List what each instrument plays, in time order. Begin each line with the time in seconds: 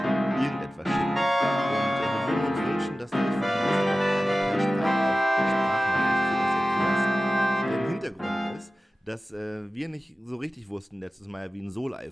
0.03 grand piano C2 C3 D#3 G#3 C4 F4
0.30 grand piano F2 C#3 F3 G#3 F4
0.85 grand piano F2 C#3 F3 G#3 F4
0.90 bandoneon G#5
1.15 bandoneon C#5 F5 A#5
1.40 grand piano A#1 A#2 C3 C#3 A#3
1.44 grand piano F4
1.58 bandoneon C6
1.74 bandoneon C#6
2.02 bandoneon A#5
2.27 grand piano F1 F2 C#3 A#3 C4 F4
2.56 grand piano F2 D#3 F3 G#3 C4 F4
3.12 grand piano C2 C3 D#3 G#3 C4 F4, bandoneon D#5
3.41 bandoneon B4 D5 F5
3.46 grand piano E2
3.54 grand piano F2
3.60 grand piano F#2
3.66 grand piano G1 G2 D3 G3 B3 F4
3.86 bandoneon G5
4.00 bandoneon A5
4.28 bandoneon F5
4.52 grand piano D2 D3 G3 B3 F4
4.58 bandoneon G5
4.80 grand piano C2 C3 G3 A#3 E4, bandoneon E4 G4
4.86 bandoneon C5
5.37 grand piano G1 G2 C3 G3 A#3 E4
5.92 grand piano F2 C3 F3 G#3
5.97 grand piano F4
6.79 grand piano C2 C3 F3 G#3 F4
7.62 grand piano C2 C3 G3 A#3 E4
8.19 grand piano F2 G#3 C4 F4, bandoneon F5